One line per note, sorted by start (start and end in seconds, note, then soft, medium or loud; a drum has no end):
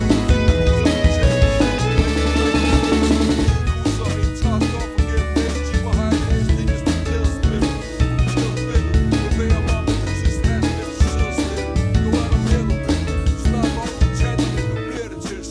0.00 0.24 G#1 medium
0.00 0.10 F#3 medium
0.00 0.11 A3 medium
0.00 0.09 B3 medium
0.00 0.11 B3 medium
0.00 0.10 D#4 medium
0.00 0.11 D#4 medium
0.00 0.10 F#4 medium
0.00 0.11 F#4 medium
0.00 0.11 G#4 medium
0.00 0.11 G#4 loud
0.00 1.95 G#4 medium
0.00 1.95 D#5 medium
0.00 0.45 F#5 medium
0.00 1.95 B5 medium
0.09 0.48 F#3 medium
0.09 0.30 G#3 medium
0.09 0.38 B3 loud
0.09 0.48 B3 medium
0.09 0.39 D#4 medium
0.09 0.48 D#4 medium
0.09 0.30 E4 medium
0.09 0.39 F#4 medium
0.09 0.39 G#4 loud
0.09 0.49 G#4 medium
0.09 snare loud
0.09 hi-hat pedal medium
0.09 open hi-hat medium
0.28 0.45 F#1 medium
0.28 0.49 A3 soft
0.28 0.49 F#4 medium
0.28 0.82 B4 loud
0.28 kick loud
0.28 hi-hat pedal medium
0.28 open hi-hat medium
0.47 0.93 E2 loud
0.47 0.77 E3 medium
0.47 0.76 B3 medium
0.47 0.77 B3 medium
0.47 0.67 D#4 medium
0.47 0.77 D#4 medium
0.47 0.77 E4 medium
0.47 0.77 G#4 medium
0.47 0.75 G#4 medium
0.47 0.67 B4 medium
0.47 3.44 G#5 medium
0.47 kick loud
0.47 hi-hat pedal medium
0.47 open hi-hat medium
0.66 0.86 F#4 medium
0.66 0.86 D#5 medium
0.66 kick medium
0.66 hi-hat pedal medium
0.66 open hi-hat medium
0.76 1.04 B3 soft
0.76 1.04 D#4 medium
0.76 1.04 G#4 medium
0.85 1.14 B3 medium
0.85 1.14 D#4 medium
0.85 1.14 E4 medium
0.85 1.05 E4 medium
0.85 1.15 G#4 medium
0.85 1.04 C#5 medium
0.85 1.23 D#5 loud
0.85 snare loud
0.85 hi-hat pedal medium
0.85 open hi-hat loud
1.04 1.20 E2 medium
1.04 1.32 E3 medium
1.04 1.33 B3 medium
1.04 1.33 D#4 medium
1.04 1.40 D#4 medium
1.04 1.32 G#4 medium
1.04 1.40 B4 medium
1.04 kick loud
1.04 hi-hat pedal medium
1.04 open hi-hat medium
1.22 1.39 B1 loud
1.22 1.51 B3 medium
1.22 1.52 D#4 medium
1.22 1.52 E4 medium
1.22 1.52 G#4 loud
1.22 1.62 C#5 loud
1.22 kick medium
1.22 hi-hat pedal medium
1.22 open hi-hat loud
1.33 1.61 B3 soft
1.33 1.62 D#4 medium
1.33 1.61 G#4 medium
1.42 1.74 G#1 loud
1.42 1.61 C#4 medium
1.42 1.61 A4 medium
1.42 kick loud
1.42 hi-hat pedal medium
1.42 open hi-hat medium
1.59 1.99 E3 medium
1.59 1.89 B3 medium
1.59 1.80 B3 medium
1.59 1.98 B3 medium
1.59 1.89 D#4 medium
1.59 1.99 D#4 medium
1.59 1.89 E4 medium
1.59 1.79 G#4 medium
1.59 1.90 G#4 medium
1.59 1.99 G#4 medium
1.59 1.78 B4 loud
1.59 snare loud
1.59 hi-hat pedal medium
1.59 open hi-hat medium
1.79 1.96 B1 medium
1.79 1.99 B3 soft
1.79 1.99 G#4 medium
1.79 3.07 A4 medium
1.79 hi-hat pedal medium
1.79 open hi-hat medium
1.97 2.42 D2 loud
1.97 2.26 D3 medium
1.97 2.27 E3 medium
1.97 2.27 A3 medium
1.97 2.27 D4 medium
1.97 2.26 D4 medium
1.97 2.17 D4 medium
1.97 2.27 E4 medium
1.97 3.46 A4 medium
1.97 2.17 A4 loud
1.97 2.25 A4 medium
1.97 2.28 A4 medium
1.97 3.46 D5 medium
1.97 3.47 D6 medium
1.97 kick loud
1.97 snare medium
2.07 snare medium
2.16 2.35 D4 medium
2.16 2.36 B4 medium
2.16 snare medium
2.26 2.54 A3 medium
2.26 2.55 D4 medium
2.26 2.54 A4 medium
2.26 snare medium
2.35 2.64 A3 medium
2.35 2.64 D4 medium
2.35 2.54 D4 medium
2.35 2.64 E4 medium
2.35 2.54 A4 medium
2.35 2.65 A4 medium
2.35 snare medium
2.45 snare medium
2.54 2.74 D2 loud
2.54 2.83 E3 medium
2.54 2.83 A3 medium
2.54 2.90 B3 medium
2.54 2.82 D4 medium
2.54 2.81 A4 medium
2.54 2.90 G#5 medium
2.54 snare medium
2.64 snare medium
2.72 2.89 D3 loud
2.72 3.01 A3 medium
2.72 3.01 D4 medium
2.72 3.02 E4 medium
2.72 3.02 A4 loud
2.72 kick medium
2.72 snare medium
2.82 3.10 A3 medium
2.82 3.10 D4 medium
2.82 3.10 A4 medium
2.82 snare medium
2.92 3.24 D2 loud
2.92 3.10 A3 medium
2.92 3.10 F#4 medium
2.92 snare loud
3.02 snare medium
3.10 3.99 E3 medium
3.10 3.39 A3 loud
3.10 3.48 A3 medium
3.10 3.30 A3 medium
3.10 3.39 D4 medium
3.10 3.49 D4 medium
3.10 3.29 E4 medium
3.10 3.39 E4 medium
3.10 3.40 A4 loud
3.10 3.49 A4 medium
3.10 snare loud
3.20 snare medium
3.29 3.45 D2 medium
3.29 3.49 A3 soft
3.29 3.48 F#4 medium
3.29 snare loud
3.39 snare loud
3.48 3.80 E1 loud
3.48 3.67 B3 medium
3.48 3.67 G#4 medium
3.48 kick loud
3.48 closed hi-hat medium
3.67 4.03 F#4 medium
3.67 4.02 D#5 medium
3.67 kick medium
3.67 closed hi-hat medium
3.85 4.02 G#1 medium
3.85 snare loud
3.85 closed hi-hat medium
4.04 4.28 F#1 medium
4.04 4.41 D#4 medium
4.04 4.40 B4 medium
4.04 closed hi-hat medium
4.23 kick medium
4.23 closed hi-hat medium
4.42 4.74 E1 medium
4.42 4.62 A3 medium
4.42 4.61 F#4 medium
4.42 kick medium
4.42 closed hi-hat medium
4.60 4.80 B3 medium
4.60 4.80 G#4 medium
4.60 snare medium
4.60 closed hi-hat medium
4.80 4.99 D#4 soft
4.80 4.99 B4 soft
4.80 closed hi-hat medium
4.98 5.14 D2 loud
4.98 5.18 D4 medium
4.98 5.18 A4 medium
4.98 kick loud
4.98 closed hi-hat medium
5.17 5.71 D2 medium
5.17 5.53 F#4 medium
5.17 5.53 D5 medium
5.17 kick medium
5.17 closed hi-hat medium
5.36 snare loud
5.36 closed hi-hat medium
5.55 5.73 D4 medium
5.55 5.73 B4 medium
5.55 closed hi-hat medium
5.73 5.90 F#2 medium
5.73 5.93 D4 medium
5.73 5.93 A4 medium
5.73 kick medium
5.73 closed hi-hat medium
5.93 6.25 E2 medium
5.93 6.12 A3 medium
5.93 6.11 F#4 medium
5.93 kick medium
5.93 closed hi-hat medium
6.11 6.31 D4 medium
6.11 6.30 G#4 medium
6.11 snare medium
6.11 closed hi-hat medium
6.30 6.46 B1 medium
6.30 6.48 A3 soft
6.30 6.49 F#4 medium
6.30 kick medium
6.30 open hi-hat medium
6.49 6.81 C#2 medium
6.49 6.68 A3 medium
6.49 6.68 E4 medium
6.49 kick loud
6.49 closed hi-hat medium
6.67 7.04 E4 medium
6.67 7.04 C#5 medium
6.67 kick medium
6.67 closed hi-hat medium
6.86 7.03 E2 medium
6.86 snare loud
6.86 closed hi-hat medium
7.05 7.29 D#2 medium
7.05 7.42 C#4 medium
7.05 7.41 A4 medium
7.05 closed hi-hat medium
7.24 kick medium
7.24 closed hi-hat medium
7.43 7.75 C#2 medium
7.43 7.63 A3 medium
7.43 7.62 F#4 medium
7.43 kick medium
7.43 closed hi-hat medium
7.61 7.82 C#4 medium
7.61 7.81 G#4 medium
7.61 snare loud
7.61 closed hi-hat medium
7.81 8.00 D#4 soft
7.81 8.00 B4 medium
7.81 open hi-hat medium
8.00 8.16 B1 loud
8.00 8.19 D#4 medium
8.00 8.19 A4 medium
8.00 kick medium
8.00 closed hi-hat medium
8.18 8.72 B1 medium
8.18 8.55 F#4 medium
8.18 8.54 D#5 medium
8.18 kick medium
8.18 closed hi-hat medium
8.37 snare loud
8.37 closed hi-hat medium
8.57 8.74 D#4 medium
8.57 8.75 B4 medium
8.57 closed hi-hat medium
8.75 8.91 D#2 medium
8.75 8.94 D#4 medium
8.75 8.94 A4 medium
8.75 kick medium
8.75 closed hi-hat medium
8.94 9.26 C#2 medium
8.94 9.13 A3 medium
8.94 9.13 F#4 medium
8.94 kick medium
8.94 closed hi-hat medium
9.11 9.32 B3 medium
9.11 9.31 G#4 medium
9.11 snare loud
9.11 closed hi-hat medium
9.31 9.47 D#2 medium
9.31 9.51 A3 soft
9.31 9.50 F#4 medium
9.31 kick medium
9.31 closed hi-hat medium
9.50 9.82 E1 loud
9.50 9.69 B3 medium
9.50 9.69 G#4 medium
9.50 kick medium
9.50 closed hi-hat medium
9.69 10.05 F#4 medium
9.69 10.04 D#5 medium
9.69 kick medium
9.69 closed hi-hat medium
9.87 10.04 G#1 medium
9.87 snare medium
9.87 closed hi-hat medium
10.06 10.30 F#1 medium
10.06 10.42 D#4 medium
10.06 10.42 B4 medium
10.06 closed hi-hat medium
10.25 kick medium
10.25 closed hi-hat medium
10.44 10.76 E1 medium
10.44 10.64 A3 medium
10.44 10.63 F#4 medium
10.44 kick medium
10.44 closed hi-hat medium
10.62 10.82 B3 medium
10.62 10.82 G#4 medium
10.62 snare medium
10.62 closed hi-hat medium
10.82 11.01 D#4 soft
10.82 11.01 B4 soft
10.82 open hi-hat medium
11.00 11.17 D2 loud
11.00 11.20 D4 medium
11.00 11.20 A4 medium
11.00 kick loud
11.00 closed hi-hat medium
11.19 11.73 D2 medium
11.19 11.56 F#4 medium
11.19 11.55 D5 medium
11.19 kick medium
11.19 closed hi-hat medium
11.38 snare medium
11.38 closed hi-hat medium
11.56 11.76 D4 medium
11.56 11.76 B4 medium
11.56 closed hi-hat medium
11.76 11.92 F#2 medium
11.76 11.95 D4 medium
11.76 11.95 A4 medium
11.76 kick medium
11.76 closed hi-hat medium
11.94 12.27 E2 medium
11.94 12.14 A3 medium
11.94 12.14 F#4 medium
11.94 kick medium
11.94 closed hi-hat medium
12.12 12.33 D4 medium
12.12 12.32 G#4 medium
12.12 snare medium
12.12 closed hi-hat medium
12.32 12.48 B1 medium
12.32 12.51 A3 soft
12.32 12.51 F#4 medium
12.32 kick medium
12.32 open hi-hat medium
12.51 12.83 C#2 medium
12.51 12.71 A3 medium
12.51 12.69 E4 medium
12.51 kick medium
12.51 closed hi-hat medium
12.70 13.06 E4 soft
12.70 13.05 C#5 medium
12.70 kick medium
12.70 closed hi-hat medium
12.89 13.05 E2 medium
12.89 snare loud
12.89 closed hi-hat medium
13.07 13.32 D#2 medium
13.07 13.43 C#4 medium
13.07 13.43 A4 medium
13.07 closed hi-hat medium
13.26 kick medium
13.26 closed hi-hat medium
13.45 13.77 C#2 medium
13.45 13.65 A3 medium
13.45 13.64 F#4 medium
13.45 kick medium
13.45 closed hi-hat medium
13.63 13.83 C#4 medium
13.63 13.83 G#4 medium
13.63 snare loud
13.63 closed hi-hat medium
13.82 14.01 D#4 soft
13.82 14.02 B4 soft
13.82 open hi-hat medium
14.01 14.17 B1 loud
14.01 14.21 D#4 medium
14.01 14.21 A4 medium
14.01 kick loud
14.01 closed hi-hat medium
14.20 14.74 B1 medium
14.20 14.56 F#4 medium
14.20 14.56 D#5 medium
14.20 kick medium
14.20 closed hi-hat medium
14.38 snare loud
14.38 closed hi-hat medium
14.57 14.76 D#4 medium
14.57 14.77 B4 medium
14.57 closed hi-hat medium
14.76 14.96 D#4 medium
14.76 14.95 A4 medium